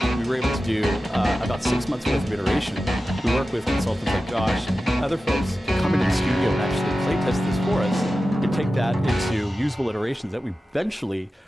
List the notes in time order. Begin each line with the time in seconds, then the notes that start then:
0.02 B1 B2, kick, snare, ride
0.13 muted overdriven electric guitar stroke, muted picked electric bass stroke
0.24 ride
0.43 C#2 C#3, kick, snare, ride
0.54 F#1 F#2
0.64 ride
0.83 F#1 F#2, kick, snare, ride
0.95 muted overdriven electric guitar stroke
1.05 muted picked electric bass stroke, muted overdriven electric guitar stroke, ride
1.14 F#1 F#2
1.25 F#1 F#2, kick, snare, ride
1.35 muted overdriven electric guitar stroke
1.44 F#1 F#2, ride
1.55 muted overdriven electric guitar stroke
1.65 B1 B2, kick, snare, ride
1.75 muted overdriven electric guitar stroke
1.87 ride
2.06 C#2 C#3, kick, snare, ride
2.15 F#1 F#2
2.27 ride
2.46 F#1 F#2, kick, snare, ride
2.58 muted picked electric bass stroke, muted overdriven electric guitar stroke
2.67 muted picked electric bass stroke, muted overdriven electric guitar stroke, ride
2.77 F#1 F#2
2.87 F#1 F#2, kick, snare, crash
2.98 muted picked electric bass stroke, muted overdriven electric guitar stroke
3.06 F#1 F#2, ride
3.17 muted picked electric bass stroke, muted overdriven electric guitar stroke
3.26 B1 B2, kick, snare, ride
3.36 muted picked electric bass stroke, muted overdriven electric guitar stroke
3.47 ride
3.67 C#2 C#3, kick, snare, ride
3.78 F#1 F#2
3.87 ride
4.07 F#1 F#2, kick, snare, ride
4.19 muted overdriven electric guitar stroke, muted picked electric bass stroke
4.29 muted picked electric bass stroke, muted overdriven electric guitar stroke, ride
4.38 F#1 F#2
4.47 F#1 F#2, kick, snare, ride
4.57 muted picked electric bass stroke, muted overdriven electric guitar stroke
4.68 F#1 F#2, ride
4.79 muted overdriven electric guitar stroke, muted picked electric bass stroke
4.87 B1 B2, kick, snare, ride
4.98 muted overdriven electric guitar stroke, muted picked electric bass stroke
5.09 ride
5.28 C#2 C#3, kick, snare, ride
5.38 F#1 F#2
5.49 ride
5.69 F#2 F#3, kick, snare
5.80 high tom
5.90 mid tom
6.00 F#1 F#2, floor tom
6.09 F#1 F#2 C#3, kick, crash
6.14 F#3
6.30 kick, crash
6.41 crash
6.51 kick, crash
6.62 crash
6.71 kick, crash
6.81 crash
6.91 kick, crash
7.01 crash
7.11 kick, crash
7.21 crash
7.31 kick, crash
7.42 crash
7.52 kick, crash
7.62 crash
7.72 kick, crash
7.83 crash
7.92 snare
8.01 snare
8.13 high tom
8.22 high tom
8.32 high tom
8.42 mid tom
8.52 mid tom
8.63 mid tom
8.74 mid tom
8.84 mid tom
8.93 floor tom
9.04 F#2, floor tom
9.09 F#1 C#3 F#3, kick, snare, crash